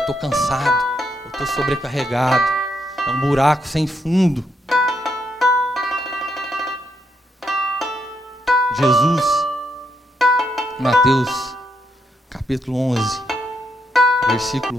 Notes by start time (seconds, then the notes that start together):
Already playing: G3 E5
0.32 D5
0.61 B2
0.65 B4
0.99 A4
1.34 G4
1.41 G4
1.49 G4
1.56 G4
1.61 G4
1.68 G4
1.99 A4
2.27 G3
2.31 G4
2.98 G4
4.69 B2 B4
4.88 A4
5.06 A4
5.41 B4
5.76 G4
5.83 G4
5.91 G4
5.98 G4
6.06 G4
6.13 G4
6.21 G4
6.28 G4
6.37 G4
6.44 G4
6.52 G4
6.59 G4
6.67 G4
7.42 G3
7.47 G4
7.81 A4
8.48 B4
8.78 D3
8.83 D5
9.18 D5
10.21 B4
10.39 A4
10.58 A4
10.85 D5
10.93 B4
11.27 G4
12.96 G4
13.29 A4
13.96 B4
14.22 B4
14.29 A2 A4
14.63 G4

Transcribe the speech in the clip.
estou cansado, eu estou sobrecarregado. É um buraco sem fundo. Jesus, Mateus capítulo 11, versículo